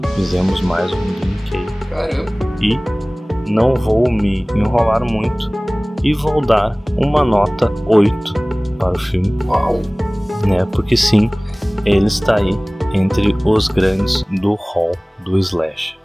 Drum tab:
HH |--x---x---x---x-|--x---x---x---x-|--x---x---x---x-|--x---x---x---x-|
SH |xxxxxxxxxxxxxxxx|xxxxxxxxxxxxxxxx|xxxxxxxxxxxxxxxx|xxxxxxxxxxxxxxxx|
SD |------r----rr--r|---------r-rr--r|------r----rr--r|---------r-rr--r|
BD |o--o----o-----o-|o--o--o-o--o----|o--o----o-----o-|o--o--o-o--o----|

HH |--x---x---x---x-|--x---x---x---x-|
SH |xxxxxxxxxxxxxxxx|xxxxxxxxxxxxxxxx|
SD |------r----rr--r|---------r-rr--r|
BD |o--o----o-----o-|o--o--o-o--o----|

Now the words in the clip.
Fizemos mais um link aí. Caramba. E não vou me enrolar muito e vou dar uma nota 8 para o filme. Uau. Né? Porque sim, ele está aí entre os grandes do hall do Slash.